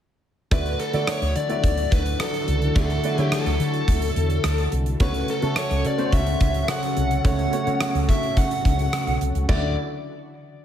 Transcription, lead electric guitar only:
0.52 0.78 B4 medium
0.80 1.09 A4 medium
1.08 1.36 C#5 medium
1.36 1.94 D5 loud
1.92 2.20 B4 medium
2.21 2.75 A4 medium
2.76 3.21 A4 medium
3.21 3.31 G4 medium
3.33 4.68 A4 medium
5.02 5.30 B4 medium
5.31 5.58 A4 medium
5.58 5.84 C#5 medium
5.87 6.14 D5 medium
6.14 6.69 E5 loud
6.70 7.25 F#5 medium
7.26 7.80 F#5 loud
7.82 7.89 F#5 medium
8.10 8.37 E5 medium
8.38 9.17 F#5 medium
9.50 9.76 D5 medium

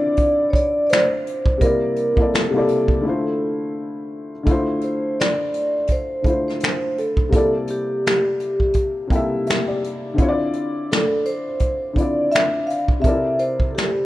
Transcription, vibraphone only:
0.00 0.45 D5 loud
0.50 0.55 C#5 medium
0.55 0.85 D5 loud
0.87 1.63 C5 loud
0.87 0.91 D5 medium
1.62 2.35 A#4 loud
2.34 3.72 A4 medium
4.84 5.20 C5 medium
5.20 5.93 D5 medium
5.92 6.47 C5 loud
6.48 6.99 C5 medium
6.99 7.34 A4 medium
7.35 7.50 A4 medium
7.71 8.06 G4 medium
8.08 9.80 G4 medium
10.92 11.27 A4 medium
11.26 11.99 C5 loud
11.98 12.34 D5 medium
12.32 12.69 E5 loud
12.67 12.83 F5 medium
13.02 13.40 E5 loud
13.39 13.70 C5 medium
13.71 13.76 A4 medium
13.75 14.05 G4 medium

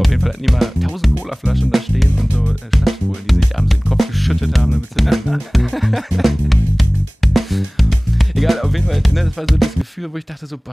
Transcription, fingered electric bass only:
0.04 0.26 F1 loud
0.48 0.57 F1 loud
0.61 muted fingered electric bass stroke soft
0.76 0.86 F2 medium
1.04 1.14 D2 medium
1.45 1.66 C2 medium
1.89 1.99 A1 medium
2.02 2.17 G1 medium
2.17 2.27 G#1 medium
2.30 2.51 G1 loud
2.73 2.83 G1 loud
2.86 muted fingered electric bass stroke soft
3.01 3.11 G2 loud
3.29 3.39 F2 medium
3.58 3.68 G1 medium
3.85 3.95 G#1 medium
4.14 4.24 G1 medium
4.26 4.38 E2 medium
4.41 4.51 D#2 medium
4.55 4.77 D2 loud
4.98 5.08 D2 medium
5.10 muted fingered electric bass stroke soft
5.26 5.36 D3 medium
5.55 5.64 B2 medium
5.83 5.93 A2 medium
6.11 6.21 F#2 medium
6.24 6.36 D2 loud
6.39 6.49 D2 medium
6.52 6.63 A1 medium
6.67 6.77 G#1 medium
6.80 7.01 G1 loud
7.23 7.33 G1 medium
7.36 muted fingered electric bass stroke soft
7.51 7.61 G2 loud
7.79 7.89 A1 medium
8.07 8.17 A#1 medium
8.35 8.45 A1 medium
8.63 8.74 G1 medium
8.77 8.88 G1 medium
8.91 9.02 F#1 medium
9.05 9.26 F1 loud
9.48 9.58 F1 medium
9.61 muted fingered electric bass stroke soft
9.76 9.81 F2 medium

